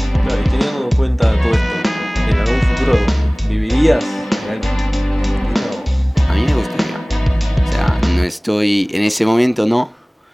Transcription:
Already playing: sub bass G1, string section G3 B3 C4
0.00 string section D4
0.15 kick
0.30 closed hi-hat
0.46 sub bass F#1, kick, snare
0.61 snare, closed hi-hat
0.91 sub bass C2, kick, closed hi-hat
1.20 sub bass C#2, string section E3 F#3 B3 D#4, kick, closed hi-hat
1.40 muted trumpet C#5
1.53 muted trumpet B4, kick, closed hi-hat
1.84 muted trumpet G#4, snare, closed hi-hat
2.12 sub bass G#1, string section E3 F#3 B3 D#4, closed hi-hat
2.32 muted trumpet E4, kick
2.44 string section E3 F#3 B3 D#4, muted trumpet F#4, closed hi-hat
2.63 kick
2.77 closed hi-hat
2.93 sub bass B1, muted trumpet G#4, kick
3.08 sub bass C#2, snare, closed hi-hat
3.39 sub bass G#1, closed hi-hat
3.69 sub bass A1, string section G3 B3 C4 D4, closed hi-hat
4.01 closed hi-hat
4.32 snare, closed hi-hat
4.60 sub bass G1, string section G3 B3 C4 D4, closed hi-hat
4.79 closed hi-hat
4.91 string section G3 B3 C4 D4, closed hi-hat
5.24 closed hi-hat
5.41 sub bass F#1
5.56 snare, closed hi-hat
5.72 closed hi-hat
5.86 sub bass C2, open hi-hat
6.15 sub bass C#2, string section E3 F#3 B3 D#4, kick, closed hi-hat
6.48 kick, closed hi-hat
6.79 snare, closed hi-hat
7.07 sub bass G#1, string section E3 F#3 B3 D#4, closed hi-hat
7.26 kick
7.39 string section E3 F#3 B3 D#4, closed hi-hat
7.57 kick
7.72 closed hi-hat
7.88 sub bass B1, kick
8.03 sub bass C#2, snare, closed hi-hat

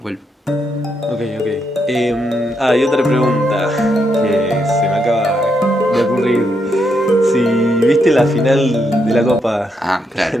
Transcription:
0.47 kalimba D3 D4 D5
0.84 kalimba G5
1.03 kalimba D5
1.40 kalimba A4
1.76 kalimba D5
1.95 kalimba F5
2.32 kalimba D5
2.67 kalimba A4, native american-style wooden flute C5
2.87 kalimba A5
3.05 kalimba D3 D4
3.23 kalimba E5
3.59 native american-style wooden flute A#4 C5, kalimba D5
3.78 kalimba A3 F5
3.96 kalimba E5
4.14 native american-style wooden flute A4, kalimba D5
4.33 kalimba D5
4.51 kalimba D3 F5, native american-style wooden flute F5
4.69 kalimba D5 A5
5.25 native american-style wooden flute D5, kalimba E5 F5
5.30 native american-style wooden flute C5
5.43 kalimba D5
5.62 kalimba G3
5.80 kalimba A4
6.17 kalimba G4, native american-style wooden flute C5
6.22 native american-style wooden flute A#4
6.35 kalimba D4
6.72 kalimba G4, native american-style wooden flute C5
6.91 kalimba G4
7.08 kalimba G3 A#4, native american-style wooden flute A#4
7.28 kalimba G4
7.46 kalimba E5
7.82 kalimba A4 A#4
8.01 kalimba G4
8.18 kalimba D3 D4
8.38 kalimba E5
8.74 kalimba D5
8.92 kalimba A3 F5
9.11 kalimba E5
9.30 kalimba D5

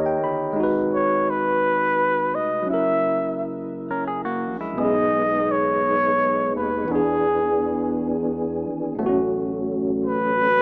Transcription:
Already playing: analog synth bass D#2, tine electric piano D#3 D#4 G4 C#5 D#5, flugelhorn A#4
0.06 tine electric piano G5
0.23 analog synth bass G1, tine electric piano B5
0.53 tine electric piano G#3 D#4
0.59 analog synth bass G#1, tine electric piano F#4
0.63 tine electric piano B4
0.94 flugelhorn C#5
1.30 flugelhorn B4
2.35 analog synth bass F1, flugelhorn D#5
2.62 tine electric piano F#3 C#4
2.70 analog synth bass F#1, tine electric piano E4 A#4, flugelhorn E5
3.91 clean electric guitar C#4 A#4
4.08 clean electric guitar G#4
4.25 clean electric guitar A#3 F#4
4.45 analog synth bass A#1
4.61 clean electric guitar G#3 E4
4.73 tine electric piano B2 B3
4.78 analog synth bass B1, tonewheel organ G#3 B3 D#4, tine electric piano C#4, flugelhorn D#5
4.85 tine electric piano D#4 G#4
5.51 flugelhorn C#5
6.56 analog synth bass D#2, flugelhorn B4
6.84 tine electric piano E3 B3, tonewheel organ G#4
6.88 analog synth bass E2, tonewheel organ E3 D4, tine electric piano D4, flugelhorn G#4
6.95 tine electric piano G#4
8.66 analog synth bass G#1
8.95 tine electric piano A2 A3, tonewheel organ A3
8.99 analog synth bass A1, tonewheel organ F#3 C#4, tine electric piano B3
9.06 tine electric piano C#4 F#4
10.06 flugelhorn B4

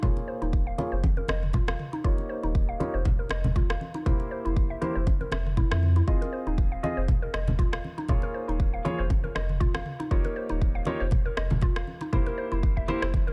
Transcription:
0.02 sub bass F1, felt piano A#3 F4 G#4 C#5, synth pluck F4, kick, low conga
0.17 muted conga
0.28 synth pluck C5
0.42 sub bass D#1, synth pluck D#4, muted conga
0.53 kick
0.67 synth pluck F5
0.78 felt piano A#3 F4 G#4 C#5, synth pluck F4, muted conga, high conga
0.92 sub bass F1, synth pluck C5
1.04 kick, muted conga, high conga
1.17 synth pluck A#4, high conga
1.28 sub bass F1, synth pluck D#5, cross-stick, muted conga, high conga
1.43 mid tom
1.53 synth pluck F4, kick, muted conga, low conga
1.67 sub bass F1, synth pluck F5, cross-stick, high conga
1.79 mid tom
1.93 synth pluck D#4, muted conga
2.04 sub bass F1, felt piano A#3 D#4 G4 C#5, synth pluck F4, kick
2.18 muted conga
2.29 synth pluck C5
2.43 sub bass D#1, synth pluck D#4, muted conga
2.55 kick
2.69 synth pluck F5
2.80 felt piano A#3 D#4 G4 C#5, synth pluck F4, muted conga, high conga
2.94 sub bass F1, synth pluck C5
3.05 kick, muted conga, low conga
3.19 synth pluck A#4
3.29 sub bass F1, synth pluck D#5, cross-stick, muted conga
3.44 mid tom, high conga, low conga
3.55 synth pluck F4, kick, muted conga, low conga
3.70 sub bass F1, synth pluck F5, cross-stick
3.81 high conga
3.94 synth pluck D#4, muted conga
4.06 sub bass F1, felt piano A#3 E4 G4 C5, synth pluck E4, kick, low conga
4.20 muted conga
4.31 synth pluck C5
4.45 sub bass F1, synth pluck E4, muted conga
4.57 kick
4.70 synth pluck E5
4.81 felt piano A#3 E4 G4 C5, synth pluck E4, muted conga, high conga
4.95 sub bass F1, synth pluck C5
5.07 kick, muted conga, high conga
5.21 synth pluck A#4, high conga
5.32 sub bass F1, synth pluck E5, cross-stick, muted conga, high conga
5.46 mid tom
5.57 synth pluck E4, kick, muted conga, low conga
5.71 sub bass F2, synth pluck E5, cross-stick, high conga
5.83 mid tom
5.96 synth pluck E4, muted conga
6.07 sub bass F1, felt piano C4 F4 G#4 D#5, synth pluck F4, kick
6.21 synth pluck A#4, muted conga
6.33 synth pluck C5
6.47 sub bass D#1, synth pluck D#4, muted conga
6.58 kick
6.72 synth pluck F5
6.83 felt piano C4 F4 G#4 D#5, synth pluck F4, muted conga, high conga
6.97 sub bass F1, synth pluck C5
7.08 kick, muted conga, low conga
7.22 synth pluck A#4
7.34 sub bass F1, synth pluck D#5, cross-stick, muted conga
7.48 mid tom, high conga, low conga
7.59 synth pluck F4, kick, muted conga, low conga
7.72 sub bass F1, synth pluck F5, cross-stick
7.84 high conga
7.98 synth pluck D#4, muted conga
8.08 sub bass F1, felt piano A#3 F4 G#4 C#5, synth pluck F4, kick, low conga
8.22 synth pluck A#4, muted conga
8.34 synth pluck C5
8.48 sub bass D#1, synth pluck D#4, muted conga
8.60 kick
8.74 synth pluck F5
8.85 felt piano A#3 F4 G#4 C#5, synth pluck F4, muted conga, high conga
8.98 sub bass F1, synth pluck C5
9.10 kick, muted conga, high conga
9.24 synth pluck A#4, high conga
9.35 sub bass F1, synth pluck D#5, cross-stick, muted conga, high conga
9.49 mid tom
9.60 synth pluck F4, kick, muted conga, low conga
9.74 sub bass F1, synth pluck F5, cross-stick, high conga
9.86 mid tom
10.00 synth pluck D#4, muted conga
10.11 sub bass F1, felt piano A#3 D#4 G4 C#5, synth pluck F4, kick
10.25 synth pluck A#4, muted conga
10.36 synth pluck C5
10.49 sub bass D#1, synth pluck D#4, muted conga
10.62 kick
10.75 synth pluck F5
10.85 felt piano A#3 D#4 G4 C#5, synth pluck F4, muted conga, high conga
11.00 sub bass F1, synth pluck C5
11.11 kick, muted conga, low conga
11.26 synth pluck A#4
11.37 sub bass F1, synth pluck D#5, cross-stick, muted conga
11.50 mid tom, high conga, low conga
11.61 synth pluck F4, kick, muted conga, low conga
11.76 sub bass F1, synth pluck F5, cross-stick
11.87 high conga
12.01 synth pluck D#4, muted conga
12.13 sub bass F1, felt piano A#3 E4 G4 C5, synth pluck E4, kick, low conga
12.26 synth pluck A#4, muted conga
12.38 synth pluck C5
12.52 sub bass F1, synth pluck E4, muted conga
12.63 kick
12.77 synth pluck E5, kick
12.88 felt piano A#3 E4 G4 C5, synth pluck E4, muted conga, high conga
13.02 sub bass F1, synth pluck C5, cross-stick
13.14 kick, muted conga, high conga
13.27 synth pluck A#4, high conga

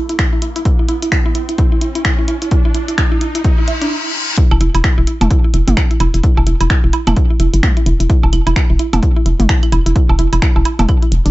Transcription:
Already playing: riser
0.09 synth arpeggio sound E4, closed hi-hat
0.19 synth arpeggio sound E4, finger snap, kick, closed hi-hat
0.33 synth arpeggio sound E4
0.42 synth arpeggio sound E4, closed hi-hat
0.56 synth arpeggio sound E4, closed hi-hat
0.65 synth arpeggio sound E4, kick, closed hi-hat
0.79 synth arpeggio sound E4
0.89 synth arpeggio sound E4, closed hi-hat
1.02 synth arpeggio sound E4, closed hi-hat
1.12 synth arpeggio sound E4, finger snap, kick, closed hi-hat
1.26 synth arpeggio sound E4
1.35 synth arpeggio sound E4, closed hi-hat
1.49 synth arpeggio sound E4, closed hi-hat
1.58 synth arpeggio sound E4, kick, closed hi-hat
1.72 synth arpeggio sound E4
1.81 synth arpeggio sound E4, closed hi-hat
1.95 synth arpeggio sound E4, closed hi-hat
2.05 synth arpeggio sound E4, finger snap, kick, closed hi-hat
2.19 synth arpeggio sound E4
2.28 synth arpeggio sound E4, closed hi-hat
2.42 synth arpeggio sound E4, closed hi-hat
2.51 synth arpeggio sound E4, kick, closed hi-hat
2.65 synth arpeggio sound E4
2.75 synth arpeggio sound E4, closed hi-hat
2.88 synth arpeggio sound E4, closed hi-hat
2.98 synth arpeggio sound E4, finger snap, kick, closed hi-hat
3.12 synth arpeggio sound E4
3.21 synth arpeggio sound E4, closed hi-hat
3.35 synth arpeggio sound E4, closed hi-hat
3.44 synth arpeggio sound E4, kick, closed hi-hat, reverse cymbal
3.58 synth arpeggio sound E4
3.68 synth arpeggio sound E5, closed hi-hat
3.82 synth arpeggio sound D4, closed hi-hat
4.37 synth arpeggio sound E4, kick, closed hi-hat
4.51 fm bass E1, synth arpeggio sound E4, claves, low woodblock
4.61 fm bass E1, synth arpeggio sound E4, closed hi-hat
4.75 fm bass E1, synth arpeggio sound E4, closed hi-hat, high woodblock
4.84 synth arpeggio sound E4, finger snap, kick, closed hi-hat
4.98 fm bass E1, synth arpeggio sound E4
5.07 synth arpeggio sound E4, closed hi-hat
5.21 fm bass E1, synth arpeggio sound E4, closed hi-hat, mid tom, low woodblock
5.31 synth arpeggio sound E4, kick, closed hi-hat
5.44 synth arpeggio sound E4
5.54 fm bass E1, synth arpeggio sound E4, closed hi-hat
5.68 fm bass F#1, synth arpeggio sound E4, closed hi-hat, mid tom
5.77 synth arpeggio sound E4, finger snap, kick, closed hi-hat, claves
5.91 synth arpeggio sound E4, closed hi-hat
6.00 fm bass E1, synth arpeggio sound E4, closed hi-hat, high woodblock
6.14 fm bass E1, synth arpeggio sound E4, closed hi-hat
6.23 synth arpeggio sound E4, kick, closed hi-hat
6.37 fm bass E1, synth arpeggio sound E4, low woodblock
6.47 fm bass E1, synth arpeggio sound E4, closed hi-hat
6.61 fm bass E1, synth arpeggio sound E4, closed hi-hat, high woodblock
6.70 synth arpeggio sound E4, finger snap, kick, closed hi-hat
6.84 fm bass E1, synth arpeggio sound E4
6.93 synth arpeggio sound E4, closed hi-hat, high woodblock
7.07 fm bass E1, synth arpeggio sound E4, closed hi-hat, mid tom, claves, low woodblock
7.16 synth arpeggio sound E4, kick, closed hi-hat
7.30 synth arpeggio sound E4
7.40 fm bass E1, synth arpeggio sound E4, closed hi-hat
7.54 fm bass F#1, synth arpeggio sound E4, closed hi-hat
7.63 synth arpeggio sound E4, finger snap, kick, closed hi-hat, mid tom
7.77 synth arpeggio sound E4, closed hi-hat
7.86 fm bass E1, synth arpeggio sound E4, closed hi-hat
8.00 fm bass E1, synth arpeggio sound E4, closed hi-hat
8.10 synth arpeggio sound E4, kick, closed hi-hat
8.23 fm bass E1, synth arpeggio sound E4, low woodblock
8.33 fm bass E1, synth arpeggio sound E4, closed hi-hat, claves
8.47 fm bass E1, synth arpeggio sound E4, closed hi-hat, high woodblock
8.56 synth arpeggio sound E4, finger snap, kick, closed hi-hat
8.70 fm bass E1, synth arpeggio sound E4
8.79 synth arpeggio sound E4, closed hi-hat
8.93 fm bass E1, synth arpeggio sound E4, closed hi-hat, mid tom, low woodblock
9.03 synth arpeggio sound E4, kick, closed hi-hat
9.16 synth arpeggio sound E4
9.26 fm bass E1, synth arpeggio sound E4, closed hi-hat
9.40 fm bass F#1, synth arpeggio sound E4, closed hi-hat, mid tom
9.49 synth arpeggio sound E4, finger snap, kick, closed hi-hat
9.63 synth arpeggio sound E4, closed hi-hat, claves
9.72 fm bass E1, synth arpeggio sound E4, closed hi-hat, high woodblock
9.86 fm bass E1, synth arpeggio sound E4, closed hi-hat
9.96 synth arpeggio sound E4, kick, closed hi-hat
10.09 fm bass E1, synth arpeggio sound E4, low woodblock
10.19 fm bass E1, synth arpeggio sound E4, closed hi-hat
10.33 fm bass E1, synth arpeggio sound E4, closed hi-hat, high woodblock
10.42 synth arpeggio sound E4, finger snap, kick, closed hi-hat
10.56 fm bass E1, synth arpeggio sound E4, low woodblock
10.65 synth arpeggio sound E4, closed hi-hat, high woodblock
10.79 fm bass E1, synth arpeggio sound E4, closed hi-hat, mid tom, low woodblock
10.89 synth arpeggio sound E4, kick, closed hi-hat, claves
11.02 synth arpeggio sound E4, closed hi-hat
11.12 fm bass E1, closed hi-hat
11.26 fm bass F#1, synth arpeggio sound D4, closed hi-hat

